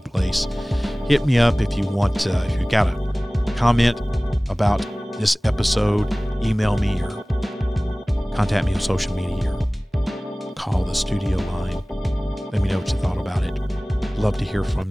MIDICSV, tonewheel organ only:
0, 0, Header, 1, 2, 480
1, 0, Start_track
1, 0, Key_signature, 1, "major"
1, 0, Tempo, 659341
1, 122, Time_signature, 4, 2, 24, 8
1, 10790, End_track
2, 0, Start_track
2, 0, Title_t, "Tonewheel organ"
2, 0, Program_c, 0, 16
2, 120, Note_on_c, 0, 48, 101
2, 123, Note_on_c, 0, 55, 88
2, 127, Note_on_c, 0, 57, 93
2, 130, Note_on_c, 0, 62, 112
2, 905, Note_off_c, 0, 48, 0
2, 906, Note_off_c, 0, 55, 0
2, 908, Note_off_c, 0, 57, 0
2, 910, Note_off_c, 0, 62, 0
2, 980, Note_on_c, 0, 48, 103
2, 984, Note_on_c, 0, 55, 87
2, 986, Note_on_c, 0, 57, 83
2, 990, Note_on_c, 0, 62, 104
2, 1417, Note_off_c, 0, 48, 0
2, 1419, Note_off_c, 0, 55, 0
2, 1420, Note_off_c, 0, 57, 0
2, 1422, Note_off_c, 0, 62, 0
2, 1455, Note_on_c, 0, 48, 93
2, 1459, Note_on_c, 0, 55, 76
2, 1463, Note_on_c, 0, 57, 79
2, 1466, Note_on_c, 0, 62, 103
2, 1998, Note_off_c, 0, 48, 0
2, 2000, Note_off_c, 0, 55, 0
2, 2002, Note_off_c, 0, 57, 0
2, 2004, Note_off_c, 0, 62, 0
2, 2032, Note_on_c, 0, 47, 91
2, 2036, Note_on_c, 0, 55, 85
2, 2040, Note_on_c, 0, 57, 89
2, 2043, Note_on_c, 0, 66, 101
2, 2262, Note_off_c, 0, 47, 0
2, 2264, Note_off_c, 0, 55, 0
2, 2266, Note_off_c, 0, 57, 0
2, 2267, Note_off_c, 0, 66, 0
2, 2284, Note_on_c, 0, 47, 95
2, 2288, Note_on_c, 0, 55, 88
2, 2291, Note_on_c, 0, 57, 87
2, 2294, Note_on_c, 0, 66, 97
2, 3182, Note_off_c, 0, 47, 0
2, 3184, Note_off_c, 0, 55, 0
2, 3186, Note_off_c, 0, 57, 0
2, 3187, Note_off_c, 0, 66, 0
2, 3380, Note_on_c, 0, 47, 101
2, 3383, Note_on_c, 0, 55, 81
2, 3387, Note_on_c, 0, 57, 80
2, 3389, Note_on_c, 0, 66, 105
2, 3817, Note_off_c, 0, 47, 0
2, 3818, Note_off_c, 0, 55, 0
2, 3820, Note_off_c, 0, 57, 0
2, 3822, Note_off_c, 0, 66, 0
2, 3961, Note_on_c, 0, 47, 94
2, 3964, Note_on_c, 0, 55, 90
2, 3967, Note_on_c, 0, 57, 86
2, 3971, Note_on_c, 0, 66, 98
2, 4745, Note_off_c, 0, 47, 0
2, 4747, Note_off_c, 0, 55, 0
2, 4748, Note_off_c, 0, 57, 0
2, 4750, Note_off_c, 0, 66, 0
2, 4811, Note_on_c, 0, 47, 96
2, 4814, Note_on_c, 0, 55, 90
2, 4818, Note_on_c, 0, 57, 94
2, 4821, Note_on_c, 0, 66, 113
2, 5252, Note_off_c, 0, 47, 0
2, 5254, Note_off_c, 0, 55, 0
2, 5256, Note_off_c, 0, 57, 0
2, 5257, Note_off_c, 0, 66, 0
2, 5304, Note_on_c, 0, 47, 94
2, 5307, Note_on_c, 0, 55, 82
2, 5312, Note_on_c, 0, 57, 84
2, 5314, Note_on_c, 0, 66, 103
2, 5843, Note_off_c, 0, 47, 0
2, 5844, Note_off_c, 0, 55, 0
2, 5846, Note_off_c, 0, 57, 0
2, 5848, Note_off_c, 0, 66, 0
2, 5876, Note_on_c, 0, 48, 96
2, 5879, Note_on_c, 0, 55, 87
2, 5883, Note_on_c, 0, 57, 88
2, 5885, Note_on_c, 0, 62, 95
2, 6100, Note_off_c, 0, 48, 0
2, 6103, Note_off_c, 0, 55, 0
2, 6106, Note_off_c, 0, 57, 0
2, 6108, Note_off_c, 0, 62, 0
2, 6108, Note_on_c, 0, 48, 90
2, 6111, Note_on_c, 0, 55, 85
2, 6114, Note_on_c, 0, 57, 83
2, 6117, Note_on_c, 0, 62, 107
2, 7014, Note_off_c, 0, 48, 0
2, 7016, Note_off_c, 0, 55, 0
2, 7017, Note_off_c, 0, 57, 0
2, 7019, Note_off_c, 0, 62, 0
2, 7232, Note_on_c, 0, 48, 82
2, 7235, Note_on_c, 0, 55, 82
2, 7238, Note_on_c, 0, 57, 88
2, 7241, Note_on_c, 0, 62, 106
2, 7663, Note_off_c, 0, 48, 0
2, 7665, Note_off_c, 0, 55, 0
2, 7666, Note_off_c, 0, 57, 0
2, 7668, Note_off_c, 0, 62, 0
2, 7798, Note_on_c, 0, 48, 99
2, 7802, Note_on_c, 0, 55, 88
2, 7805, Note_on_c, 0, 57, 92
2, 7809, Note_on_c, 0, 62, 106
2, 8584, Note_off_c, 0, 48, 0
2, 8586, Note_off_c, 0, 55, 0
2, 8587, Note_off_c, 0, 57, 0
2, 8589, Note_off_c, 0, 62, 0
2, 8656, Note_on_c, 0, 48, 102
2, 8659, Note_on_c, 0, 55, 85
2, 8664, Note_on_c, 0, 57, 84
2, 8667, Note_on_c, 0, 62, 106
2, 9095, Note_off_c, 0, 48, 0
2, 9097, Note_off_c, 0, 55, 0
2, 9099, Note_off_c, 0, 57, 0
2, 9101, Note_off_c, 0, 62, 0
2, 9135, Note_on_c, 0, 48, 94
2, 9139, Note_on_c, 0, 55, 77
2, 9142, Note_on_c, 0, 57, 78
2, 9147, Note_on_c, 0, 62, 105
2, 9678, Note_off_c, 0, 48, 0
2, 9680, Note_off_c, 0, 55, 0
2, 9682, Note_off_c, 0, 57, 0
2, 9684, Note_off_c, 0, 62, 0
2, 9712, Note_on_c, 0, 47, 88
2, 9715, Note_on_c, 0, 55, 85
2, 9719, Note_on_c, 0, 57, 87
2, 9722, Note_on_c, 0, 66, 96
2, 9941, Note_off_c, 0, 47, 0
2, 9943, Note_off_c, 0, 55, 0
2, 9945, Note_off_c, 0, 57, 0
2, 9947, Note_off_c, 0, 66, 0
2, 9963, Note_on_c, 0, 47, 96
2, 9966, Note_on_c, 0, 55, 84
2, 9968, Note_on_c, 0, 57, 84
2, 9973, Note_on_c, 0, 66, 91
2, 10790, Note_off_c, 0, 47, 0
2, 10790, Note_off_c, 0, 55, 0
2, 10790, Note_off_c, 0, 57, 0
2, 10790, Note_off_c, 0, 66, 0
2, 10790, End_track
0, 0, End_of_file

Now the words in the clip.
place. Hit me up if you want, uh, if you got a comment about this episode email me or contact me on social media or call the studio line. Let me know what you thought about it. Love to hear from